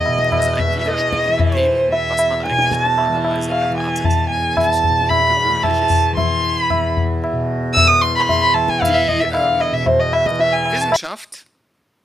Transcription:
0.00 1.88 E2 medium
0.00 0.68 E3 medium
0.00 0.61 D#5 medium
0.06 2.50 B2 medium
0.06 tabla na medium
0.18 tabla ke medium
0.32 tabla na medium
0.32 tabla ge medium
0.59 0.78 E5 medium
0.59 tabla ge medium
0.68 1.28 E3 soft
0.79 0.89 E5 medium
0.86 1.29 D#5 medium
0.86 tabla te medium
1.00 tabla te medium
1.13 tabla ke medium
1.26 3.09 E3 medium
1.26 1.42 E5 medium
1.26 tabla te medium
1.39 1.93 C5 medium
1.39 tabla tin medium
1.39 tabla ge medium
1.88 4.29 E2 medium
1.92 2.42 E5 medium
1.92 tabla tin medium
2.19 tabla na medium
2.46 2.73 G#5 loud
2.46 tabla te medium
2.50 4.89 B2 medium
2.59 tabla te medium
2.71 2.84 G#5 medium
2.71 tabla ke medium
2.84 3.25 A5 medium
2.84 tabla te medium
2.98 tabla na medium
3.09 3.71 E3 medium
3.24 tabla na medium
3.50 3.76 F5 medium
3.50 tabla tin medium
3.71 5.50 E3 medium
3.78 4.06 G#5 medium
4.04 4.29 A5 medium
4.04 tabla tin medium
4.04 tabla ge medium
4.29 6.73 E2 medium
4.29 4.56 G#5 medium
4.56 4.67 G#5 loud
4.56 tabla na medium
4.56 tabla ge medium
4.67 5.10 A5 loud
4.84 tabla ge soft
4.89 7.32 B2 soft
5.09 5.64 B5 medium
5.09 tabla na medium
5.09 tabla ge medium
5.37 tabla te medium
5.50 6.13 E3 medium
5.63 6.16 A5 loud
5.63 tabla na medium
5.63 tabla ge medium
5.90 tabla ge medium
6.13 7.93 E3 medium
6.13 6.59 C6 medium
6.17 tabla tin medium
6.17 tabla ge medium
6.59 6.92 B5 medium
6.70 9.12 E2 medium
6.70 tabla na medium
6.70 tabla ge medium
6.97 tabla ge medium
7.24 tabla na medium
7.33 9.72 B2 medium
7.74 7.89 E6 loud
7.74 tabla tin medium
7.74 tabla ge medium
7.87 8.03 D#6 loud
7.93 8.54 E3 medium
8.01 8.15 C6 medium
8.15 8.20 B5 medium
8.15 8.22 C6 medium
8.21 8.29 B5 medium
8.27 8.43 C6 medium
8.27 tabla tin medium
8.27 tabla ge medium
8.41 8.55 B5 medium
8.54 10.31 E3 medium
8.54 8.71 A5 medium
8.54 tabla na medium
8.68 8.82 G#5 medium
8.68 tabla ke medium
8.81 8.96 F5 medium
8.81 tabla na medium
8.81 tabla ge medium
8.94 9.09 E5 medium
9.08 9.21 D#5 medium
9.08 tabla ge medium
9.13 10.96 E2 soft
9.20 9.33 E5 medium
9.33 9.62 F5 medium
9.33 tabla na medium
9.60 9.75 D#5 medium
9.60 tabla na medium
9.72 10.96 B2 medium
9.72 9.87 E5 medium
9.86 10.01 C5 medium
9.86 tabla tin medium
9.86 tabla ge medium
9.99 10.14 D#5 medium
10.13 10.27 E5 medium
10.13 tabla na medium
10.26 10.42 D#5 medium
10.26 tabla ke medium
10.31 10.90 E3 medium
10.40 10.54 E5 medium
10.40 tabla tin medium
10.53 10.82 G#5 medium
10.66 tabla na medium
10.81 10.95 A5 medium
10.90 10.96 E3 medium
10.90 tabla na medium

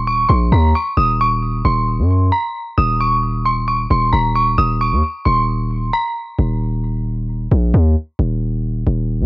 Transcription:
0.00 0.26 D#1 loud
0.07 0.24 C#6 medium
0.29 0.51 A#1 loud
0.29 0.46 C6 medium
0.52 0.74 D#2 loud
0.52 0.69 A#5 medium
0.75 0.92 C#6 medium
0.97 1.62 D#1 loud
0.97 1.14 D#6 loud
1.21 1.63 C#6 medium
1.65 2.00 D#1 loud
1.65 2.29 C6 medium
1.99 2.31 F#2 loud
2.32 2.49 A#5 medium
2.78 3.86 D#1 loud
2.78 2.95 D#6 loud
3.00 3.43 C#6 medium
3.45 3.63 C6 medium
3.68 3.85 C#6 medium
3.91 4.12 D#1 loud
3.91 4.08 C6 medium
4.13 4.56 D#1 loud
4.13 4.30 A#5 medium
4.35 4.53 C#6 medium
4.58 4.93 D#1 loud
4.58 4.75 D#6 loud
4.81 5.23 C#6 medium
4.92 5.03 D#2 loud
5.25 5.91 D#1 loud
5.25 5.89 C6 medium
5.93 6.11 A#5 medium
6.39 7.47 D#1 loud
7.51 7.73 A#1 loud
7.74 7.96 D#2 loud
8.19 8.84 D#1 loud
8.87 9.22 D#1 loud
9.21 9.25 F#2 loud

